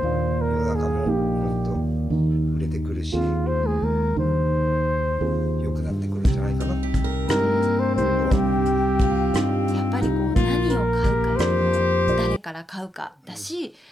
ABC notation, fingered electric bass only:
X:1
M:6/8
L:1/8
Q:3/8=58
K:Cm
V:1 name="Fingered electric bass" clef=bass
E,,3 B,,,2 E,, | E,,3 E,,2 E,, | E,,3 E,,2 G,, | C,,3 G,,2 C,, |
C,,3 G,,2 C,, | B,,,3 F,,2 B,,, |]